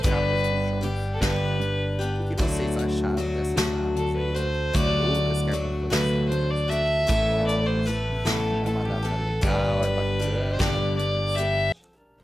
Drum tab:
HH |xxxxxx|xxxxxx|xxxxxx|xxxxxx|
SD |---o--|---o--|---o--|---o--|
BD |o--o--|o-----|o-----|o-----|

HH |xxxxxx|
SD |---o--|
BD |o--o--|